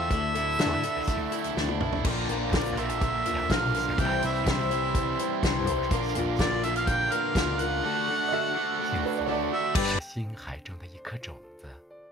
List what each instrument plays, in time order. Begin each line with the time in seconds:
Already playing: overdriven electric guitar F3 A3 C4, twelve-string acoustic guitar C4 F4 A4, harmonica E5
0.10 picked electric bass D2, twelve-string acoustic guitar D3 A3 D4 E4 A4, kick, closed hi-hat
0.35 twelve-string acoustic guitar D4 E4 A4, closed hi-hat
0.59 picked electric bass D3, twelve-string acoustic guitar D3 A3 D4 E4 A4, snare, closed hi-hat
0.83 overdriven electric guitar D3, twelve-string acoustic guitar D4 E4 A4, closed hi-hat
1.07 twelve-string acoustic guitar A3 D4 E4, kick, closed hi-hat
1.12 twelve-string acoustic guitar A4
1.32 twelve-string acoustic guitar D4 E4 A4, closed hi-hat
1.44 closed hi-hat
1.56 picked electric bass D2, twelve-string acoustic guitar D3 A3 D4 E4 A4, snare
1.68 high tom
1.81 picked electric bass B1, twelve-string acoustic guitar D4 E4 A4, mid tom
1.93 floor tom
2.05 picked electric bass A#1, twelve-string acoustic guitar A#2 F3 A#3 D4 F4 A#4, overdriven electric guitar D3, kick, crash
2.28 picked electric bass A#1, twelve-string acoustic guitar D4 F4 A#4, closed hi-hat
2.33 twelve-string acoustic guitar A#3
2.53 twelve-string acoustic guitar A#2 F3 A#3 D4 F4 A#4, harmonica D5, kick, snare, closed hi-hat
2.77 overdriven electric guitar A#2 D3, twelve-string acoustic guitar A#3 D4 F4 A#4, harmonica E5, closed hi-hat
2.89 closed hi-hat
3.01 twelve-string acoustic guitar A#3 D4 F4 A#4, kick, closed hi-hat
3.25 twelve-string acoustic guitar A#3 D4 F4 A#4, closed hi-hat
3.49 picked electric bass B1, twelve-string acoustic guitar A#2 F3 A#3 D4 F4 A#4, overdriven electric guitar D3, harmonica F5, kick, snare, closed hi-hat
3.74 twelve-string acoustic guitar A#3 D4 F4 A#4, snare, closed hi-hat
3.98 picked electric bass C2, twelve-string acoustic guitar C3 E3 G3 C4 E4 C5, harmonica G5, kick, closed hi-hat
4.22 picked electric bass C2, twelve-string acoustic guitar G3 C4 E4 C5, harmonica E5, closed hi-hat
4.46 twelve-string acoustic guitar C3 E3 G3 C4 E4 C5, harmonica E5, kick, snare, closed hi-hat
4.71 overdriven electric guitar C3 E3, twelve-string acoustic guitar G3 C4 E4 C5, closed hi-hat
4.95 twelve-string acoustic guitar G3 C4 E4 C5, kick, closed hi-hat
5.19 twelve-string acoustic guitar G3 C4 E4 C5, closed hi-hat
5.43 picked electric bass C2, twelve-string acoustic guitar C3 E3 G3 C4 E4 C5, kick, snare, closed hi-hat
5.67 twelve-string acoustic guitar G3 C4 E4 C5, closed hi-hat
5.91 picked electric bass A#1, twelve-string acoustic guitar A#2 F3 A#3 D4 F4 A#4, overdriven electric guitar D3, tonewheel organ A#4 F5 D6, kick, closed hi-hat
6.15 picked electric bass A#1, twelve-string acoustic guitar D4 F4 A#4, closed hi-hat
6.19 twelve-string acoustic guitar A#3
6.39 twelve-string acoustic guitar A#2 F3 A#3 D4 F4 A#4, harmonica D5, kick, snare, closed hi-hat
6.63 overdriven electric guitar A#2 D3, twelve-string acoustic guitar A#3 D4 F4 A#4, harmonica E5, closed hi-hat
6.76 harmonica F5, closed hi-hat
6.87 twelve-string acoustic guitar A#3 D4 F4 A#4, harmonica G5, kick, closed hi-hat
7.12 twelve-string acoustic guitar A#3 D4 F4 A#4, harmonica F5, closed hi-hat
7.35 picked electric bass C#2, twelve-string acoustic guitar A#2 F3 A#3 D4 F4 A#4, overdriven electric guitar D3, kick, snare, closed hi-hat
7.59 twelve-string acoustic guitar A#3 D4 F4 A#4, harmonica F#5, closed hi-hat
7.82 twelve-string acoustic guitar D3 A3 D4 F#4, tonewheel organ A4 F#5 D6
7.86 twelve-string acoustic guitar A4
8.08 twelve-string acoustic guitar D4 F#4 A4
8.28 twelve-string acoustic guitar D3, upright piano D#5
8.32 twelve-string acoustic guitar A3 D4 F#4 A4, upright piano E5
8.55 overdriven electric guitar D3 A3, twelve-string acoustic guitar D4 F#4 A4
8.79 twelve-string acoustic guitar A3 D4 F#4 A4
9.03 twelve-string acoustic guitar D4 F#4 A4, upright piano B4
9.18 upright piano D5
9.26 twelve-string acoustic guitar D3 A3 D4 F#4 A4, upright piano C#5
9.31 upright piano D5
9.51 twelve-string acoustic guitar D4 F#4 A4, harmonica E5
9.75 picked electric bass G1, twelve-string acoustic guitar G3 D4 G4 B4, overdriven electric guitar B3, tonewheel organ B4 G5 D6, harmonica D5, kick, crash